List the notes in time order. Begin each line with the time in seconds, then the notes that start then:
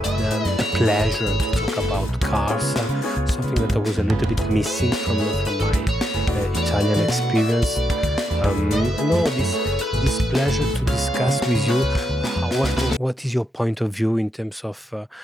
Already playing: A3 E4 G#4 B4
0.04 F#1 A3 E4 G#4 B4 E5, closed hi-hat
0.18 closed hi-hat
0.31 A3 E4 G#4 B4, closed hi-hat
0.45 F#2 A3 E4 G#4 B4 D5, snare, closed hi-hat
0.59 C#5, muted fingered electric bass stroke, snare
0.72 F#2 A3 E4 G#4 B4, closed hi-hat
0.85 A3 E4 G#4 B4 C#5, open hi-hat
0.99 F#1, muted clean electric guitar stroke, closed hi-hat
1.12 C#5, muted clean electric guitar stroke, closed hi-hat
1.26 G#1 A3 E4 G#4 B4, closed hi-hat
1.39 A3 E4 G#4 B4, kick, closed hi-hat
1.53 A1 A4, muted clean electric guitar stroke, kick, snare, closed hi-hat
1.67 muted clean electric guitar stroke, snare
1.80 F#1 A3 E4 G#4 B4, snare, closed hi-hat
1.94 A1 A3 E4 G#4 B4, open hi-hat
2.08 B1, muted clean electric guitar stroke, closed hi-hat
2.21 C#2 G#3 B3 C#4 F4 G#4 B4 C#5, kick, closed hi-hat
2.35 closed hi-hat
2.48 G#3 B3 C#4 F4 G#4 B4 C#5, closed hi-hat
2.61 C#3 G#3 C#4 F4 B4, closed hi-hat
2.76 muted fingered electric bass stroke, snare
2.89 C#3 G#3 C#4 F4 B4, closed hi-hat
3.02 G#3 B3 C#4 F4 G#4 C#5, open hi-hat
3.16 C#2, muted clean electric guitar stroke, closed hi-hat
3.29 muted fingered electric bass stroke, muted clean electric guitar stroke, kick, closed hi-hat
3.42 C#3 G#3 C#4 F4 B4, closed hi-hat
3.56 G#3 C#4 F4 B4, kick, closed hi-hat
3.70 G#2, muted clean electric guitar stroke, kick, closed hi-hat
3.85 muted clean electric guitar stroke, snare
3.97 F2, muted clean electric guitar stroke
4.10 F#1 G#3 C#4 F4 B4, mid tom
4.24 F1 G#3 C#4 F4 B4, floor tom
4.37 F#1 A3 E4 G#4 B4, kick, closed hi-hat
4.51 closed hi-hat
4.64 A3 E4 G#4 B4 C#5, closed hi-hat
4.78 F#2 A3 E4 G#4 B4, closed hi-hat
4.92 muted fingered electric bass stroke, muted clean electric guitar stroke, snare
5.06 F#2 A3 E4 G#4 B4, closed hi-hat
5.18 A3 E4 G#4 B4 C#5, open hi-hat
5.33 F#1, muted clean electric guitar stroke, closed hi-hat
5.45 B4, muted clean electric guitar stroke, closed hi-hat
5.60 G#1 A3 E4 G#4 A4 B4, closed hi-hat
5.73 A3 E4 G#4 B4, kick, closed hi-hat
5.87 A1 C#5, muted clean electric guitar stroke, kick, closed hi-hat
6.01 muted clean electric guitar stroke, snare
6.14 F#1 A3 E4 G#4 B4, snare, closed hi-hat
6.27 E1 A3 D4 E4 F#4 B4 D5, kick, open hi-hat
6.41 F#1, muted clean electric guitar stroke, closed hi-hat
6.53 E2 A3 D4 F#4 B4 D5, closed hi-hat
6.68 closed hi-hat
6.80 A3 D4 E4 F#4 B4 D5, closed hi-hat
6.94 E3 A3 D4 F#4 B4, snare, closed hi-hat
7.08 B2 F#5, snare
7.21 A3 D4 F#4 B4, closed hi-hat
7.35 A3 D4 E4 F#4 C#5 D5 E5, open hi-hat
7.49 D5, muted clean electric guitar stroke, closed hi-hat
7.62 muted clean electric guitar stroke, kick, closed hi-hat
7.76 B1 A3 D4 F#4 B4, closed hi-hat
7.90 A3 D4 F#4 B4, kick, closed hi-hat
8.03 D2, muted clean electric guitar stroke, kick, closed hi-hat
8.16 muted clean electric guitar stroke, snare
8.30 E2 A3 D4 F#4 B4, closed hi-hat
8.44 F#2 A3 E4 G#4 B4, kick, open hi-hat
8.57 E2, muted clean electric guitar stroke, closed hi-hat
8.70 F#1 A3 E4 G#4 B4 E5, closed hi-hat
8.85 closed hi-hat
8.97 A3 E4 G#4 B4, closed hi-hat
9.11 F#2 A3 E4 G#4 B4, snare, closed hi-hat
9.25 C#5, muted fingered electric bass stroke, muted clean electric guitar stroke, snare
9.39 F#2 A3 E4 G#4 B4, closed hi-hat
9.52 A3 E4 G#4 A4 C#5, open hi-hat
9.59 B4
9.65 F#1, muted clean electric guitar stroke, closed hi-hat
9.79 B4, muted clean electric guitar stroke, closed hi-hat
9.93 G#1 A3 E4 G#4 B4, closed hi-hat
10.06 A3 E4 G#4 B4, kick, closed hi-hat
10.19 A1, muted clean electric guitar stroke, kick, closed hi-hat
10.34 A4, muted clean electric guitar stroke, snare
10.46 F#1 A3 E4 G#4 B4, closed hi-hat
10.60 A1 A3 E4 G#4 B4, open hi-hat
10.74 B1, muted clean electric guitar stroke, closed hi-hat
10.86 C#2 G#3 B3 C#4 F4 G#4 B4 C#5 F5, kick, closed hi-hat
11.01 closed hi-hat
11.13 G#3 B3 C#4 F4 G#4 B4 C#5, closed hi-hat
11.27 C#3 G#3 C#4 F4 B4, snare, closed hi-hat
11.40 C#5, muted clean electric guitar stroke, muted fingered electric bass stroke, snare
11.54 C#3 G#3 C#4 F4 B4, closed hi-hat
11.67 G#3 B3 C#4 F4 G#4 B4 C#5, open hi-hat
11.82 C#2, muted clean electric guitar stroke, closed hi-hat
11.95 muted clean electric guitar stroke, kick, snare
12.09 D2, muted clean electric guitar stroke
12.23 G#3 C#4 F4 B4, snare
12.36 F2, muted clean electric guitar stroke
12.50 muted clean electric guitar stroke, snare
12.63 C#2 G#3 C#4 F4 B4, snare
12.76 C#2 G#3 C#4 F4 B4, snare
12.90 D2 A4, muted clean electric guitar stroke, snare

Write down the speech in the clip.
um, a pleasure to talk about cars, uh, something that I was a little bit missing from uh, from my uh, Italian experience. Um, no, this this pleasure to discuss with you uh, how, what what is your point of view in terms of uh,